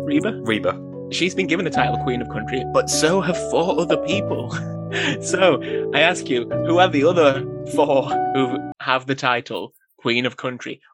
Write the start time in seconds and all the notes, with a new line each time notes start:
Already playing: F#2 C#3 C#5
0.11 F#4
0.53 C#4
0.92 B4
1.35 C#4
1.74 D2 F#5
2.15 D3
2.54 F#4
2.92 D4 D5
3.32 A4 E5
3.70 D4
3.90 C#5
4.10 A1 D5
4.51 E3
4.90 G4
5.29 E4
5.67 G4 A4
6.11 E4
6.51 B1 D5
6.93 D3
7.33 F#4
7.73 D4
8.11 F#4 F#5
8.52 D4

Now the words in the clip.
Reba? Reba. She's been given the title of Queen of Country, but so have four other people. so I ask you, who are the other four who have the title Queen of Country?